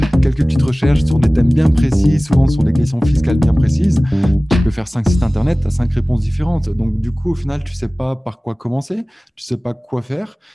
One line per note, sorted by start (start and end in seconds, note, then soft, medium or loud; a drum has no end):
0.02 muted fingered electric bass stroke soft
0.02 snare medium
0.13 0.26 F2 medium
0.13 0.23 C3 medium
0.13 kick medium
0.13 closed hi-hat medium
0.41 0.64 D#2 medium
0.41 closed hi-hat soft
0.55 0.73 C3 medium
0.55 closed hi-hat soft
0.68 closed hi-hat medium
0.83 1.01 D3 medium
0.83 kick medium
0.95 1.19 D#2 medium
0.95 closed hi-hat soft
1.10 1.28 D#3 medium
1.10 closed hi-hat medium
1.23 1.83 D#2 medium
1.23 kick medium
1.23 closed hi-hat medium
1.38 1.55 C3 medium
1.51 closed hi-hat soft
1.65 kick medium
1.65 closed hi-hat soft
1.78 1.95 A#2 medium
1.78 closed hi-hat medium
1.92 2.16 G2 medium
1.92 kick medium
2.04 2.22 D3 medium
2.04 closed hi-hat soft
2.20 muted fingered electric bass stroke soft
2.31 2.45 F2 medium
2.31 2.41 C3 medium
2.31 kick medium
2.31 closed hi-hat medium
2.48 2.65 D3 medium
2.60 2.83 D#2 medium
2.60 closed hi-hat soft
2.75 2.92 C3 medium
2.75 closed hi-hat soft
2.88 closed hi-hat medium
3.02 3.20 D3 medium
3.02 kick medium
3.15 3.39 D#2 medium
3.15 closed hi-hat soft
3.29 3.47 D#3 medium
3.29 closed hi-hat soft
3.42 4.02 D#2 medium
3.42 kick medium
3.42 closed hi-hat medium
3.57 3.74 C3 medium
3.69 closed hi-hat soft
3.84 closed hi-hat medium
3.96 4.14 C3 medium
3.96 closed hi-hat medium
4.12 4.36 G2 medium
4.23 4.42 D3 medium
4.23 kick medium
4.23 closed hi-hat soft
4.40 muted fingered electric bass stroke soft
4.51 4.68 F1 medium
4.51 4.62 F3 medium
4.51 kick medium
4.51 snare medium
5.06 8.03 F1 medium
5.06 5.17 F3 medium
5.06 kick medium
5.06 crash medium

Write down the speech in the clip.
quelques petites recherches sur des thèmes bien précis, souvent sur des questions fiscales bien précises. Tu peux faire cinq sites Internet, à cinq réponses différentes. Donc, du coup, au final, tu ne sais pas par quoi commencer, tu ne sais pas quoi faire.